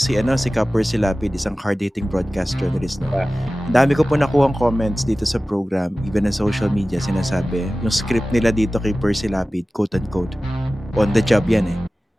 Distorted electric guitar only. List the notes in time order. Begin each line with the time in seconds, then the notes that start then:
0.02 C2
0.52 A#2
1.03 C2
2.02 C2
2.51 C3
2.76 C2
3.01 C2
3.49 F2
3.99 C2
4.49 A#2
4.99 C2
5.97 C2
6.46 C3
6.72 C2
6.97 C2
7.46 F2
7.96 C2
8.44 A#2
8.94 C2
9.93 C2
10.43 C3
10.68 C2
10.93 C2
11.43 F2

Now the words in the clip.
si, ano, si Ka Percy Lapid, isang hard-hitting broadcast journalist, no? Yeah. Ang dami ko po nakuha comments dito sa program, even in social media, sinasabi, yung script nila dito kay Percy Lapid, quote-unquote, on the job yan, eh.